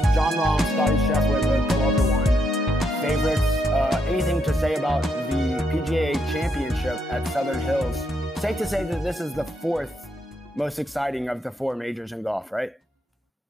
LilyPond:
<<
  \new Staff \with { instrumentName = "Analog polysynth" } { \time 4/4 \key aes \dorian \tempo 4 = 108 aes''4 des''4 ees''4 des''4 | ees''4 f''8 ees''4. des''4 | ees''4 ees''8 ges''4 r8 aes''4 | ges''4 f''8 ges''8 ees''8 ees''8 ges''4 |
aes''4 ges''4 aes''4 des''4 | ees''4 des''4 f''4. r8 | }
  \new Staff \with { instrumentName = "Synth arpeggio sound" } { \time 4/4 \key aes \dorian r1 | r1 | ees'8 ges'8 ees'8 ges'8 ges'16 ees'8 ges'8 ees'8 ees'16 | ees'8 ges'8 ees'8 ges'8 ges'16 ees'8 ges'8 ees'8 ees'16 |
ees'8 f'8 ees'8 f'8 f'16 ees'8 f'8 ees'8 ees'16 | des'8 f'8 des'8 f'8 f'16 des'8 f'8 des'8 des'16 | }
  \new Staff \with { instrumentName = "Analog synth pad" } { \time 4/4 \key aes \dorian << { ces'1~ | ces'1 | <ees ges' bes'>1~ | <ees ges' bes'>1 |
<ces' ees'>1 | <des f' aes'>1 | } \\ { <aes ees'>1~ | <aes ees'>1~ | <aes ees'>1~ | <aes ees'>1 |
aes1 | des'1 | } >> }
  \new Staff \with { instrumentName = "FM bass" } { \clef bass \time 4/4 \key aes \dorian aes,,8 r16 aes,,8 r16 aes,,8 aes,,8 aes,,8 aes,,8 ges,,8 | aes,,8 r16 aes,,8 r16 aes,,8 aes,,8 aes,,8 aes,,8 des,8 | ees,8 r16 ees,8 r16 ees,8 ees,8 ees,8 ees,8 des,8 | ees,8 r16 ees,8 r16 ees,8 ees,8 ees,8 ees,8 ges,,8 |
aes,,8 r16 aes,,8 r16 aes,,8 aes,,8 aes,,8 aes,,8 ces,8 | des,8 r16 des,8 r16 des,8 des,8 des,8 des,8 ces,8 | }
  \new DrumStaff \with { instrumentName = "Drums" } \drummode { \time 4/4 <hh bd>8 hh8 <hc hh sn>8 hh8 hh8 hh8 <hc hh sn>8 <hho bd>8 | <hh bd>8 hh8 <hc hh sn>8 hh8 <hh bd>8 hh8 <hc hh sn>8 hho8 | <hh bd>8 hh8 <hc hh sn>8 hh8 hh8 hh8 <hc hh sn>8 <hho bd>8 | <hh bd>8 hh8 <hc hh sn>8 hh8 <hh bd>8 hh8 <hc hh sn>8 hho8 |
<hh bd>8 hh8 <hc hh sn>8 hh8 hh8 hh8 <hc hh sn>8 <hho bd>8 | <hh bd>8 hh8 <hc hh sn>8 hh8 <hh bd>8 hh8 <hc hh sn>8 hho8 | }
>>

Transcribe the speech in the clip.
Jon Rahm, Scotty Scheffler both twelve to one favorites. Uh, anything to say about the PGA Championship at Southern Hills? Safe to say that this is the fourth most exciting of the four majors in golf, right?